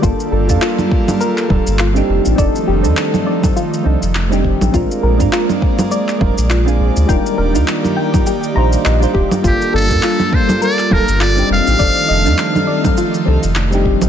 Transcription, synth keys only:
X:1
M:4/4
L:1/16
Q:"Swing 16ths" 1/4=102
K:Gm
V:1 name="Synth keys"
[G,B,DFA]3 [G,B,DFA]4 [G,B,DFA] z2 [G,B,DFA] z2 [G,CDEG]3 | [G,CDEA]3 [G,CDEA]4 [G,CDEA] z2 [G,CDEA] z2 [G,CDEG]3 | [_A,CDFB]3 [A,CDFB]4 [A,CDFB] z2 [A,CDFB] z2 [A,CDF_A]3 | [G,DEFB]3 [G,DEFB]4 [G,DEFB] z2 [G,DEFc]3 [G,DEFc]3 |
[G,B,DFA]3 [G,B,DFA]4 [G,B,DFA] z2 [G,B,DFA] z2 [G,CDEG]3 | [G,CDEA]3 [G,CDEA]4 [G,CDEA] z2 [G,CDEA] z2 [G,CDEG]3 |]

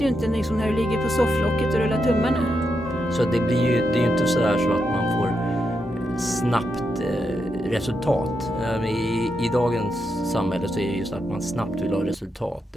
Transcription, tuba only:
X:1
M:3/4
L:1/8
Q:1/4=61
K:Fmix
V:1 name="Tuba" clef=bass
E,,2 E,,2 =E,,2 | F,,2 F,,2 B,,,2 | =B,,,2 B,,,2 C,,2 | F,,2 F,,2 F,,2 |]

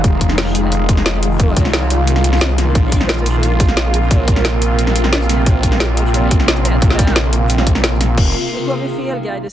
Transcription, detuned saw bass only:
X:1
M:4/4
L:1/8
Q:1/4=177
K:Fm
V:1 name="Detuned saw bass" clef=bass
F,,,8 | F,,, C,,6- C,, | B,,,8 | B,,,8 |
B,,,8 | B,,,8 | F,,, z6 z |]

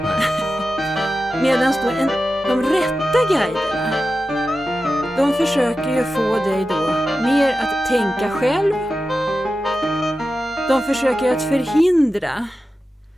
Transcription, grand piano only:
X:1
M:4/4
L:1/8
Q:1/4=162
K:Eb
V:1 name="Grand piano"
[E,Ee]2 [G,GB]2 [E,Ee] [G,GB]2 [_F,_F_f]- | [_F,_F_f] [G,Gc] [=E,=E=e] [G,Gc]2 [G,Gc]2 [_E,_E_e] | [E,Ee]2 [=A,=Ac]2 [E,Ee] [A,Ac]2 [D,Dd]- | [D,Dd] [F,FB] [D,Dd] [F,FB]2 [F,FB]2 [E,Ee] |
[E,Ee]2 [G,Gg] [A,Aa]2 [E,Ee]2 [B,Bb]- | [B,Bb] [Eee']2 [B,Bb] [G,Gg] [E,Ee]2 [A,Aa] | [E,Ee]2 [G,Gg] [A,Aa]2 [E,Ee]2 [B,Bb]- | [B,Bb] [Eee']2 [B,Bb] [A,Aa] [E,Ee]2 [A,Aa] |]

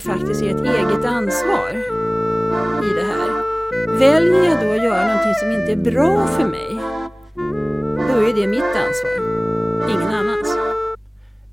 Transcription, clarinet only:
X:1
M:3/4
L:1/16
Q:1/4=98
K:none
V:1 name="Clarinet"
F ^G2 A B A2 B c B2 B | A6 ^G2 A4 | B A2 B c d2 e f e2 d- | d z2 c A6 z2 |
F ^G2 A B A2 B c B2 B | A6 ^G2 A4 |]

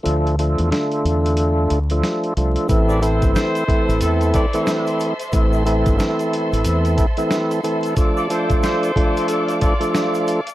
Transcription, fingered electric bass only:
X:1
M:4/4
L:1/16
Q:"Swing 16ths" 1/4=91
K:Am
V:1 name="Fingered electric bass" clef=bass
D,,3 E,, z2 E,,4 D,,2 z2 C,, z | A,,,3 G,,, z3 A,,, E,,2 z6 | A,,,3 G,,, z3 A,,, E,,2 z6 | z16 |]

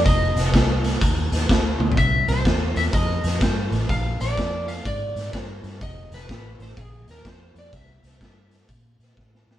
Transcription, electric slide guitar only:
X:1
M:4/4
L:1/8
Q:"Swing" 1/4=125
K:Fmix
V:1 name="Electric slide guitar"
e6 z2 | =e c2 e _e2 c z | f d2 f d2 c z | e =B2 c _A _B c d |
=e6 z2 |]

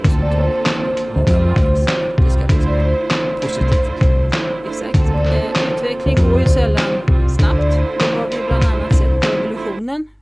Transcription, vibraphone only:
X:1
M:4/4
L:1/16
Q:"Swing 16ths" 1/4=98
K:Dm
V:1 name="Vibraphone"
z d c8 c3 z3 | z d c8 c3 z3 | z d c8 c3 z3 | z d c8 c3 z3 |]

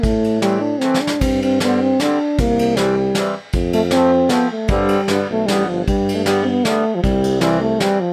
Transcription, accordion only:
X:1
M:3/4
L:1/8
Q:1/4=154
K:C
V:1 name="Accordion" clef=bass
z2 [E,A,C] z [E,A,C] z | z2 [D,G,C] z [D,G,C] z | z2 [E,G,C] z [E,G,C] z | z2 [F,A,C] z [F,A,C] z |
[D,G,C]2 [D,G,B,] z [D,G,B,] z | z2 [D,G,B,] z [D,G,B,] z | z2 [E,G,C] z [E,G,C] z |]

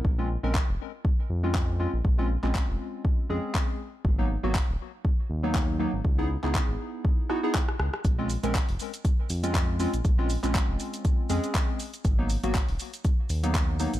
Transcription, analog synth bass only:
X:1
M:4/4
L:1/16
Q:"Swing 16ths" 1/4=120
K:Abdor
V:1 name="Analog synth bass" clef=bass
B,,,3 B,,, z F,,, z4 F,,4- F,, B,,, | B,,,3 B,,, z F,,, z4 F,, z4 z | A,,,3 A,,, z E,,, z4 E,,4- E,, A,,, | D,,3 D,, z A,,, z8 D,, z |
B,,,3 B,,, z F,,, z4 F,,4- F,, B,,, | B,,,3 B,,, z F,,, z4 F,, z4 z | A,,,3 A,,, z E,,, z4 E,,4- E,, A,,, |]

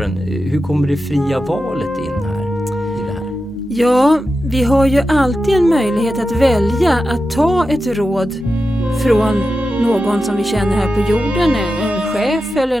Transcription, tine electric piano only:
X:1
M:3/4
L:1/8
Q:1/4=86
K:Ab
V:1 name="Tine electric piano"
_G, D _G D G D | z E A, E A, E | D, A, F A, F A, | E, B, G B, G B, |
B, F B, F B, F | A, E A, E A, E |]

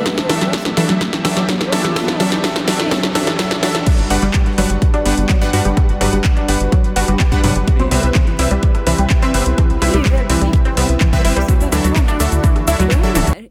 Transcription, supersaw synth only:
X:1
M:4/4
L:1/16
Q:1/4=126
K:G
V:1 name="Supersaw synth"
z2 [F,DAe] z3 [F,DAe] z3 [F,DAe] z3 [F,DAe] z | [F,DAe] z [F,DAe] z [F,DAe] z [F,DAe] z [F,DAe] z [F,DAe] z [F,DAe] z [F,DAe] z | z2 [G,,G,DBf] z3 [G,,G,DBf] z3 [G,,G,DBf] z2 [G,,G,DBf] [G,,G,DBf] z | z2 [G,,G,DBf] z3 [G,,G,DBf] z3 [G,,G,DBf] z2 [G,,G,DBf] [C,G,DBf] z |
z2 [C,G,CBe] z3 [C,G,CBe] z3 [C,G,CBe] z2 [C,G,CBe] [C,G,CBe] z | z2 [C,G,CBe] z3 [C,G,CBe] z3 [C,G,CBe] z2 [C,G,CBe] [G,CBe] z | z2 [F,DAe] z3 [F,DAe] z3 [F,DAe] z2 [F,DAe] [F,DAe] z |]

